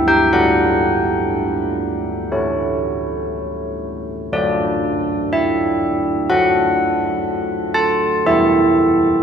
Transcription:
Already playing: G3 E4 B4
0.08 G5
0.33 A3 D4 D5 F#5
2.32 A3 E4 C#5
4.32 F#3 D4 A4 D5
5.33 E5
6.30 F#3 D4 A4 F#5
7.74 A5
8.26 E3 B3 G4 E5

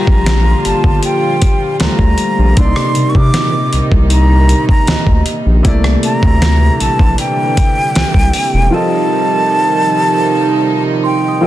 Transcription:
Already playing: A#2 D3 F3 G3 F4 G4 A#4 G5 A#5
0.07 A#1, kick
0.26 snare, closed hi-hat
0.65 G1 A5, closed hi-hat
0.84 G1, kick
1.03 G5, closed hi-hat
1.42 kick, closed hi-hat
1.79 D2 G3 A3 F4 C5 A#5, snare, closed hi-hat
1.99 D2, kick
2.18 closed hi-hat
2.38 A#1
2.55 C2 A#2 C3 D#3 A#3 D4 D#4 C6, kick, closed hi-hat
2.60 D5
2.65 D#4
2.76 cross-stick
2.95 C3, closed hi-hat
3.10 C#6
3.15 C3 D6, kick
3.34 snare, closed hi-hat
3.73 C2, closed hi-hat
3.92 C2, kick
4.10 A#5, closed hi-hat
4.49 closed hi-hat
4.69 A#5, kick
4.87 D2 D#5, snare, closed hi-hat
5.07 D2, kick
5.26 closed hi-hat
5.46 A#1
5.63 C2 C3 D3 E3 G3 A3 A#3 E4, kick, closed hi-hat
5.68 D5
5.84 cross-stick
6.03 A#5, closed hi-hat
6.23 D2, kick
6.42 snare, closed hi-hat
6.80 A#1 A5, closed hi-hat
6.99 A#1, kick
7.18 G5, closed hi-hat
7.57 kick, closed hi-hat
7.95 C2, snare, closed hi-hat
8.14 C2, kick
8.33 open hi-hat
8.54 E1
8.70 D#3 F3 D#4 F4 A4 A5
8.76 D#5
11.04 G5 C6
11.28 D#6
11.41 F3 F4 A4 D#5

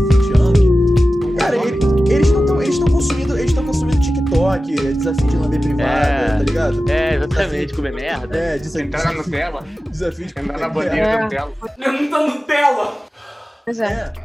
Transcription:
Already playing: D#3 G#3 A#3 G4
0.11 muted fretless electric bass stroke, kick, cross-stick, closed hi-hat
0.35 A#1, kick, closed hi-hat
0.55 F4, kick, closed hi-hat
0.97 kick, closed hi-hat
1.40 G4, cross-stick, closed hi-hat
1.64 cross-stick
1.80 C2 D#3 G#3 A#3 G4, closed hi-hat
2.06 closed hi-hat
2.22 C#2 D#3 A#3 C#4 F4 G#4, kick, closed hi-hat
2.65 F4, closed hi-hat
2.87 C#2, kick, closed hi-hat
3.10 cross-stick, closed hi-hat
3.48 D#4, muted fretless electric bass stroke, kick, closed hi-hat
3.73 D#2, closed hi-hat
3.92 C#2 C#4, kick, closed hi-hat
4.35 A#1, kick, closed hi-hat
4.77 C#4, cross-stick, closed hi-hat
5.01 cross-stick
5.18 A#1 D3 A#3 C4 D4 G4, kick, closed hi-hat
5.28 G#4
5.43 closed hi-hat
5.62 closed hi-hat
6.03 kick, closed hi-hat
6.27 G#1, closed hi-hat
6.47 F4, cross-stick, closed hi-hat
6.87 muted fretless electric bass stroke, kick, cross-stick, closed hi-hat
7.11 C2, kick, closed hi-hat
7.31 G#4, kick, closed hi-hat
7.73 kick, closed hi-hat
8.13 G#1 D3 G#3 B3 F#4, cross-stick, closed hi-hat
8.18 F#4
8.40 cross-stick
8.57 F#1 D3 G#3 B3 E4, closed hi-hat
8.82 closed hi-hat
8.99 F1 D#3 G#3 A#3 G4, kick, closed hi-hat
9.04 F4
9.42 closed hi-hat
9.63 F1, kick, closed hi-hat
9.86 cross-stick, closed hi-hat
10.25 muted fretless electric bass stroke, kick, closed hi-hat
10.51 A#1
10.69 G#1, kick, closed hi-hat
11.11 F1, kick, closed hi-hat
11.96 D#3 G#3 A#3 D#4

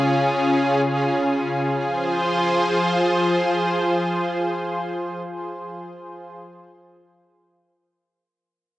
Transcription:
Already playing: C#3 C#4 F4 G#4
1.80 F3 F4 G#4 C5

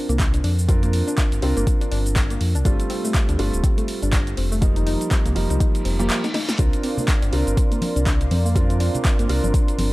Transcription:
Already playing: C4 D4 F4 A#4
0.09 C2 A#3, closed hi-hat, shaker
0.19 kick, clap, closed hi-hat, shaker
0.34 D4, closed hi-hat, shaker
0.44 F2 D4, open hi-hat
0.59 shaker
0.68 C4 D4 F4 A#4, kick, closed hi-hat, shaker
0.83 A#3, closed hi-hat, shaker
0.93 open hi-hat
1.07 D4, closed hi-hat, shaker
1.18 D4, kick, clap, closed hi-hat, shaker
1.32 G1, closed hi-hat, shaker
1.42 C2 C4 D4 F4 A#4, open hi-hat
1.57 G1 A#3, closed hi-hat, shaker
1.67 kick, closed hi-hat, shaker
1.81 D4, closed hi-hat, shaker
1.91 G1 D4, open hi-hat
2.06 closed hi-hat, shaker
2.16 C4, kick, clap, closed hi-hat, shaker
2.30 A#3, closed hi-hat, shaker
2.41 F2, open hi-hat
2.55 C2 D4, closed hi-hat, shaker
2.65 G1 G3 A3 C4 D4 F4, kick, closed hi-hat, shaker
2.80 closed hi-hat, shaker
2.90 C4, open hi-hat
3.04 A3, shaker
3.14 kick, clap, closed hi-hat, shaker
3.29 D2 D4, closed hi-hat, shaker
3.38 G1 G3 A3 C4 D4 F4, open hi-hat
3.53 D1, closed hi-hat, shaker
3.64 C4, kick, closed hi-hat, shaker
3.78 A3, closed hi-hat, shaker
3.88 open hi-hat
4.02 G1 D4, closed hi-hat, shaker
4.13 D4, kick, clap, closed hi-hat, shaker
4.27 closed hi-hat, shaker
4.37 F1 C4, open hi-hat
4.52 A3, shaker
4.61 F3 G3 A#3 D#4, kick, closed hi-hat, shaker
4.76 D#4, closed hi-hat, shaker
4.86 D#4, open hi-hat
5.01 closed hi-hat, shaker
5.11 C4, kick, clap, closed hi-hat, shaker
5.25 C2 A#3, closed hi-hat, shaker
5.35 F1 F3 G3 A#3 D#4, open hi-hat
5.50 C2 D#4, closed hi-hat, shaker
5.60 D#4, kick, closed hi-hat, reverse cymbal, shaker
5.75 closed hi-hat, shaker
5.85 F1 C4, open hi-hat
5.99 F3 G3 A#3 G4, closed hi-hat, shaker
6.10 clap, closed hi-hat, shaker
6.24 D#4, snare, closed hi-hat, shaker
6.34 D#4, snare, open hi-hat
6.49 snare, closed hi-hat, shaker
6.58 C2 C4 D4 F4 A#4 D5 F5 C6, kick, closed hi-hat, shaker
6.73 closed hi-hat, shaker
6.83 C4, open hi-hat
6.98 A#3, low conga, shaker
7.08 kick, clap, closed hi-hat, shaker
7.22 G1 D4, closed hi-hat, shaker
7.32 C2 C4 D4 F4 A#4, open hi-hat
7.47 G1, closed hi-hat, shaker
7.57 C4, kick, closed hi-hat, shaker
7.71 A#3, closed hi-hat, shaker
7.82 open hi-hat, high conga
7.96 C2 D4, closed hi-hat, shaker
8.06 D4, kick, clap, closed hi-hat, shaker
8.21 closed hi-hat, shaker
8.31 F2 C4, open hi-hat, high conga
8.45 A#3, shaker
8.55 C4 D4 F4 A#4, kick, closed hi-hat, shaker
8.70 D4, closed hi-hat, shaker
8.80 D4, open hi-hat
8.95 closed hi-hat, low conga, shaker
9.05 C4, kick, clap, closed hi-hat, shaker
9.19 G1 A#3, closed hi-hat, shaker
9.29 C2 C4 D4 F4 A#4, open hi-hat
9.44 G1 D4, closed hi-hat, high conga, shaker
9.54 D4, kick, closed hi-hat, shaker
9.68 closed hi-hat, shaker
9.78 G1 C4, open hi-hat, high conga

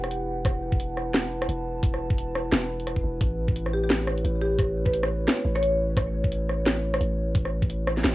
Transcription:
Already playing: E1 E4 B4 F#5 G5
0.04 cross-stick, closed hi-hat
0.11 closed hi-hat
0.45 E1, kick, cross-stick, closed hi-hat
0.52 A5
0.72 kick
0.80 closed hi-hat
0.97 cross-stick
1.14 snare, closed hi-hat
1.42 cross-stick, closed hi-hat
1.49 E1, closed hi-hat
1.83 kick, closed hi-hat
1.94 cross-stick
2.10 kick
2.18 closed hi-hat
2.35 cross-stick
2.52 E1, snare, closed hi-hat
2.80 closed hi-hat
2.87 cross-stick, closed hi-hat
2.96 kick
3.04 E1
3.21 A1 A3, kick, closed hi-hat
3.48 kick
3.56 closed hi-hat
3.63 C#5, cross-stick
3.73 G4
3.83 G4
3.90 snare, closed hi-hat
4.07 cross-stick
4.18 closed hi-hat
4.24 A1, closed hi-hat
4.42 G4
4.59 kick, cross-stick, closed hi-hat
4.86 B4, kick
4.94 closed hi-hat
5.03 cross-stick
5.28 snare, closed hi-hat
5.45 A1
5.55 C#5, cross-stick, closed hi-hat
5.62 C#5, closed hi-hat
5.97 A1, kick, cross-stick, closed hi-hat
6.24 kick
6.32 closed hi-hat
6.49 cross-stick
6.66 snare, closed hi-hat
6.94 cross-stick, closed hi-hat
7.00 A1, closed hi-hat
7.35 kick, closed hi-hat
7.45 cross-stick
7.62 kick, closed hi-hat
7.70 closed hi-hat
7.87 cross-stick
7.97 snare
8.04 A1, snare, closed hi-hat

